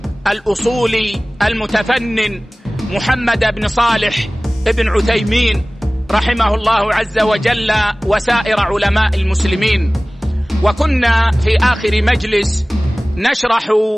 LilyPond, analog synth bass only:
\new Staff \with { instrumentName = "Analog synth bass" } { \clef bass \time 4/4 \key d \dorian \tempo 4 = 109 g,,8 r16 g,,16 g,,8 g,,8 g,,8 a,,8 g,,8 g,,8 | f,,8 r16 f,,16 f,,8 f,,8 f,,8 g,,8 f,,8 f,,8 | c,4~ c,16 r16 c,8. r16 c,8 c,8 c,8 | g,,4~ g,,16 r16 g,,8. r16 g,,8 g,,8 g,,8 |
d,4~ d,16 r16 d,8. r16 d,8 d,8 d,8 | d,4~ d,16 r16 d,8. r16 d,8 d,8 d,8 | }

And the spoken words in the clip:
الاصولي المتفنن محمد بن صالح بن عثيمين رحمه الله عز وجل وسائر علماء المسلمين. وكنا في آخر مجلس نشرح